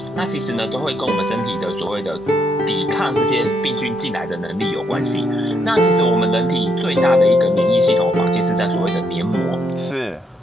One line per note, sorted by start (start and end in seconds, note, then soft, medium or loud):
0.00 1.04 C3 medium
0.00 0.15 G3 medium
0.00 0.47 E4 soft
0.00 0.77 G4 soft
0.00 1.07 C5 medium
0.16 1.06 G3 medium
0.48 1.04 E4 soft
0.78 1.04 G4 soft
1.07 3.44 G3 medium
1.07 2.26 B4 loud
1.38 1.67 G4 soft
1.68 1.97 G4 soft
1.97 2.59 G4 soft
2.26 3.44 D3 medium
2.26 3.15 A4 medium
2.59 2.87 G4 medium
2.88 3.73 G4 medium
3.16 3.44 A4 medium
3.44 8.13 G3 medium
3.44 5.20 A4 medium
3.74 4.61 G4 soft
4.61 5.78 D3 medium
4.61 5.78 G4 medium
4.92 5.76 D4 medium
5.51 5.76 A4 soft
5.77 8.09 F3 medium
5.77 6.95 A4 loud
6.66 8.09 G4 soft
6.95 8.09 C3 medium
6.95 7.55 C5 loud
7.57 7.85 C5 medium
7.88 8.15 A4 loud
8.13 9.91 F3 medium
8.13 9.91 A4 loud
8.73 8.87 E4 soft
8.87 9.01 G4 soft
9.02 9.32 G4 soft
9.32 9.91 C3 medium
9.32 9.91 G4 medium
9.61 9.91 C4 soft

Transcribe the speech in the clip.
那其实呢都会跟我们身体的所谓的抵抗这些病菌进来的能力有关系。嗯、那其实我们人体最大的一个免疫系统防线是在所谓的黏膜，是。